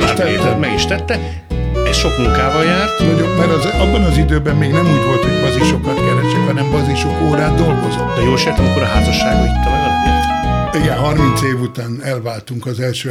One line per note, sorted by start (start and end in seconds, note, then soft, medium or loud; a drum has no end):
0.01 0.62 F#2 medium
0.01 0.24 B2 medium
0.01 0.24 F#3 medium
0.01 0.24 A3 medium
0.01 0.24 D#4 medium
0.01 0.24 F#4 medium
0.01 0.13 A4 medium
0.01 0.12 E5 loud
0.25 0.39 F#4 medium
0.25 0.40 D#5 medium
0.38 0.51 B2 medium
0.38 0.51 F#3 medium
0.38 0.51 A3 medium
0.38 0.51 D#4 medium
0.38 0.52 F#4 medium
0.38 0.51 F#4 medium
0.38 0.51 C#5 medium
0.63 0.98 B3 medium
0.63 0.98 G#4 medium
0.76 1.36 E2 medium
0.76 0.98 E3 medium
0.76 0.98 B3 medium
0.76 0.99 D4 medium
0.76 0.99 G#4 medium
1.13 1.25 E3 medium
1.13 1.25 B3 medium
1.13 1.26 D4 medium
1.13 1.26 G#4 medium
1.50 2.10 B1 medium
1.50 1.73 E3 medium
1.50 1.73 B3 medium
1.50 1.73 D4 medium
1.50 1.73 G#4 medium
1.74 1.90 F#4 medium
1.74 1.88 D5 medium
1.87 2.00 E3 medium
1.87 2.00 B3 medium
1.87 2.00 D4 medium
1.87 2.27 G#4 medium
1.87 2.00 G#4 medium
1.87 2.26 E5 medium
2.24 2.84 D2 medium
2.24 2.47 D3 medium
2.24 2.47 F#3 medium
2.24 2.47 A3 medium
2.24 2.47 C#4 medium
2.24 2.47 F#4 medium
2.24 2.49 A4 medium
2.24 2.48 F#5 loud
2.48 2.63 A4 medium
2.48 2.63 F#5 medium
2.62 2.74 D3 medium
2.62 2.74 F#3 medium
2.62 2.74 A3 medium
2.62 2.74 C#4 medium
2.62 2.74 F#4 medium
2.62 3.02 A4 medium
2.62 3.01 E5 loud
3.00 3.59 A1 medium
3.00 3.22 D3 medium
3.00 3.22 F#3 medium
3.00 3.22 A3 medium
3.00 3.22 C#4 medium
3.00 3.24 F#4 medium
3.00 3.22 F#4 medium
3.00 3.26 D5 medium
3.24 3.62 F#4 medium
3.24 3.63 C#5 medium
3.37 3.48 D3 medium
3.37 3.48 F#3 medium
3.37 3.49 A3 medium
3.37 3.49 C#4 medium
3.37 3.49 F#4 medium
3.61 4.11 G#4 medium
3.61 4.11 F5 medium
3.73 4.33 C#2 medium
3.73 3.96 C#3 medium
3.73 3.96 G#3 medium
3.73 3.96 B3 medium
3.73 3.96 F4 medium
3.73 3.96 G#4 medium
4.10 4.22 C#3 medium
4.10 4.23 G#3 medium
4.10 4.23 B3 medium
4.10 4.23 F4 medium
4.10 4.23 G#4 medium
4.48 5.08 G#1 medium
4.48 4.70 C#3 medium
4.48 4.70 G#3 medium
4.48 4.70 B3 medium
4.48 4.70 F4 medium
4.48 4.71 G#4 medium
4.72 4.84 F4 medium
4.72 4.85 C#5 medium
4.85 4.97 C#3 medium
4.85 4.97 G#3 medium
4.85 4.97 B3 medium
4.85 5.24 F4 medium
4.85 4.97 F4 medium
4.85 4.97 G#4 medium
4.85 5.24 C#5 medium
5.23 5.82 D#2 medium
5.23 5.45 D#3 medium
5.23 5.45 F#3 medium
5.23 5.45 B3 medium
5.23 5.45 D#4 medium
5.23 5.60 F#4 loud
5.23 5.45 A4 medium
5.23 5.59 D#5 loud
5.60 5.72 D#3 medium
5.60 5.72 F#3 medium
5.60 5.72 B3 medium
5.60 5.71 D#4 medium
5.60 5.72 D#4 medium
5.60 5.72 A4 medium
5.60 5.71 B4 loud
5.83 5.99 C#4 medium
5.83 5.99 A4 medium
5.97 6.57 B2 medium
5.97 6.19 D#3 medium
5.97 6.19 F#3 medium
5.97 6.19 B3 medium
5.97 6.20 D#4 medium
5.97 6.21 F#4 medium
5.97 6.20 A4 medium
5.97 6.20 C#5 loud
6.21 6.56 D#4 medium
6.21 6.55 B4 medium
6.34 6.46 D#3 medium
6.34 6.46 F#3 medium
6.34 6.46 B3 medium
6.34 6.46 D#4 medium
6.34 6.46 A4 medium
6.58 6.73 C#4 medium
6.58 6.73 A4 medium
6.71 7.31 E2 medium
6.71 6.94 E3 medium
6.71 8.07 B3 medium
6.71 6.94 B3 medium
6.71 6.94 D4 medium
6.71 8.07 G#4 medium
6.71 6.94 G#4 medium
7.09 7.20 E3 medium
7.09 7.21 B3 medium
7.09 7.21 D4 medium
7.09 7.21 G#4 medium
7.33 7.46 D4 medium
7.46 8.05 B1 medium
7.46 7.68 E3 medium
7.46 7.68 B3 medium
7.46 7.68 D4 medium
7.46 7.69 E4 medium
7.46 7.68 G#4 medium
7.70 7.83 G4 medium
7.83 7.94 E3 medium
7.83 7.95 B3 medium
7.83 7.95 D4 medium
7.83 7.95 G#4 medium
7.83 8.13 B4 loud
8.08 8.23 E3 medium
8.08 8.24 C#5 medium
8.20 8.56 D#2 medium
8.20 8.42 D#3 medium
8.20 8.46 D#3 medium
8.20 8.42 F#3 soft
8.20 8.42 B3 medium
8.20 8.43 D#4 medium
8.20 8.43 A4 medium
8.20 8.48 B4 medium
8.45 8.57 A3 medium
8.45 8.58 F#5 medium
8.57 8.93 F#2 medium
8.57 8.69 D#3 medium
8.57 8.96 F#3 medium
8.57 8.69 F#3 medium
8.57 8.69 B3 medium
8.57 8.69 D#4 medium
8.57 8.69 A4 medium
8.57 8.97 D#5 medium
8.94 9.17 D#2 loud
8.94 9.16 D#3 medium
8.94 9.16 F#3 medium
8.94 9.19 A3 medium
8.94 9.16 B3 medium
8.94 9.17 D#4 medium
8.94 9.17 A4 medium
8.94 9.18 F#5 loud
9.18 9.47 A3 medium
9.18 9.47 F#5 loud
9.18 muted upright bass stroke soft
9.31 9.68 B1 medium
9.31 9.43 D#3 medium
9.31 9.43 F#3 medium
9.31 9.43 B3 medium
9.31 9.43 D#4 medium
9.31 9.43 A4 medium
9.47 9.57 A3 medium
9.47 9.57 F#5 medium
9.55 10.80 B3 medium
9.55 10.80 G#5 loud
9.68 10.05 E2 medium
9.68 9.90 E3 medium
9.68 9.91 B3 medium
9.68 9.91 D4 medium
9.68 9.91 G#4 medium
10.06 10.42 D2 medium
10.06 10.17 E3 medium
10.06 10.18 B3 medium
10.06 10.18 D4 medium
10.06 10.18 G#4 medium
10.06 10.29 G5 medium
10.30 10.43 E5 medium
10.43 10.65 B1 medium
10.43 10.65 E3 medium
10.43 10.65 B3 medium
10.43 10.65 D4 medium
10.43 10.65 G#4 medium
10.43 10.67 D#5 medium
10.67 10.80 D5 medium
10.67 muted upright bass stroke soft
10.80 11.16 A#1 loud
10.80 10.92 E3 medium
10.80 10.92 B3 medium
10.80 10.92 D4 medium
10.80 10.92 G#4 medium
10.80 11.10 E5 medium
11.17 11.40 A1 medium
11.17 11.36 A2 medium
11.17 11.37 C#3 medium
11.17 11.37 E3 medium
11.17 11.37 A3 medium
11.17 11.37 C#4 medium
11.17 11.40 E4 medium
11.17 11.37 G#4 medium
11.17 11.40 E5 medium
11.17 11.39 C#6 medium